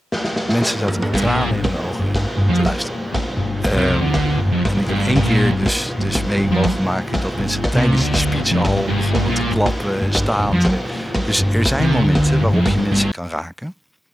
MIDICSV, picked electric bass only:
0, 0, Header, 1, 3, 480
1, 0, Start_track
1, 0, Key_signature, -2, "minor"
1, 0, Tempo, 502513
1, 1060, Time_signature, 4, 2, 24, 8
1, 12530, End_track
2, 0, Start_track
2, 0, Title_t, "Picked electric bass"
2, 0, Program_c, 0, 34
2, 1089, Note_on_c, 0, 31, 100
2, 1182, Note_off_c, 0, 31, 0
2, 1188, Note_on_c, 0, 34, 92
2, 1409, Note_off_c, 0, 34, 0
2, 1439, Note_on_c, 0, 31, 75
2, 1543, Note_off_c, 0, 31, 0
2, 1897, Note_on_c, 0, 31, 76
2, 2124, Note_off_c, 0, 31, 0
2, 2256, Note_on_c, 0, 31, 78
2, 2372, Note_off_c, 0, 31, 0
2, 2385, Note_on_c, 0, 41, 98
2, 2497, Note_off_c, 0, 41, 0
2, 3217, Note_on_c, 0, 31, 81
2, 3445, Note_off_c, 0, 31, 0
2, 3558, Note_on_c, 0, 36, 86
2, 3796, Note_off_c, 0, 36, 0
2, 3800, Note_on_c, 0, 38, 96
2, 4149, Note_off_c, 0, 38, 0
2, 4165, Note_on_c, 0, 31, 83
2, 4257, Note_off_c, 0, 31, 0
2, 4263, Note_on_c, 0, 29, 99
2, 4396, Note_off_c, 0, 29, 0
2, 4444, Note_on_c, 0, 31, 83
2, 4535, Note_off_c, 0, 31, 0
2, 4644, Note_on_c, 0, 31, 92
2, 4880, Note_off_c, 0, 31, 0
2, 4917, Note_on_c, 0, 31, 98
2, 4990, Note_off_c, 0, 31, 0
2, 4996, Note_on_c, 0, 34, 94
2, 5235, Note_off_c, 0, 34, 0
2, 5243, Note_on_c, 0, 31, 81
2, 5367, Note_off_c, 0, 31, 0
2, 5708, Note_on_c, 0, 31, 80
2, 5951, Note_off_c, 0, 31, 0
2, 6081, Note_on_c, 0, 31, 79
2, 6192, Note_off_c, 0, 31, 0
2, 6198, Note_on_c, 0, 41, 97
2, 6325, Note_off_c, 0, 41, 0
2, 7038, Note_on_c, 0, 31, 85
2, 7275, Note_off_c, 0, 31, 0
2, 7383, Note_on_c, 0, 36, 89
2, 7625, Note_off_c, 0, 36, 0
2, 7631, Note_on_c, 0, 38, 96
2, 7983, Note_off_c, 0, 38, 0
2, 8000, Note_on_c, 0, 31, 79
2, 8125, Note_off_c, 0, 31, 0
2, 8134, Note_on_c, 0, 29, 98
2, 8252, Note_off_c, 0, 29, 0
2, 8266, Note_on_c, 0, 31, 79
2, 8378, Note_off_c, 0, 31, 0
2, 8484, Note_on_c, 0, 31, 91
2, 8717, Note_off_c, 0, 31, 0
2, 8742, Note_on_c, 0, 31, 97
2, 8843, Note_off_c, 0, 31, 0
2, 8848, Note_on_c, 0, 34, 97
2, 9061, Note_off_c, 0, 34, 0
2, 9067, Note_on_c, 0, 31, 78
2, 9196, Note_off_c, 0, 31, 0
2, 9559, Note_on_c, 0, 31, 81
2, 9793, Note_off_c, 0, 31, 0
2, 9929, Note_on_c, 0, 31, 82
2, 10026, Note_off_c, 0, 31, 0
2, 10032, Note_on_c, 0, 41, 100
2, 10157, Note_off_c, 0, 41, 0
2, 10864, Note_on_c, 0, 31, 81
2, 11103, Note_off_c, 0, 31, 0
2, 11228, Note_on_c, 0, 36, 94
2, 11461, Note_off_c, 0, 36, 0
2, 11466, Note_on_c, 0, 38, 98
2, 11814, Note_off_c, 0, 38, 0
2, 11842, Note_on_c, 0, 31, 85
2, 11959, Note_off_c, 0, 31, 0
2, 11965, Note_on_c, 0, 29, 98
2, 12080, Note_off_c, 0, 29, 0
2, 12096, Note_on_c, 0, 31, 82
2, 12201, Note_off_c, 0, 31, 0
2, 12332, Note_on_c, 0, 31, 96
2, 12530, Note_off_c, 0, 31, 0
2, 12530, End_track
3, 0, Start_track
3, 0, Title_t, "Muted picked electric bass strokes"
3, 3006, Note_on_c, 9, 29, 42
3, 3102, Note_off_c, 9, 29, 0
3, 4541, Note_on_c, 9, 29, 41
3, 4636, Note_off_c, 9, 29, 0
3, 5399, Note_on_c, 9, 29, 42
3, 5495, Note_off_c, 9, 29, 0
3, 6821, Note_on_c, 9, 29, 42
3, 6917, Note_off_c, 9, 29, 0
3, 8387, Note_on_c, 9, 29, 40
3, 8482, Note_off_c, 9, 29, 0
3, 9225, Note_on_c, 9, 29, 41
3, 9321, Note_off_c, 9, 29, 0
3, 10660, Note_on_c, 9, 29, 42
3, 10755, Note_off_c, 9, 29, 0
3, 12207, Note_on_c, 9, 29, 41
3, 12303, Note_off_c, 9, 29, 0
3, 12530, End_track
0, 0, End_of_file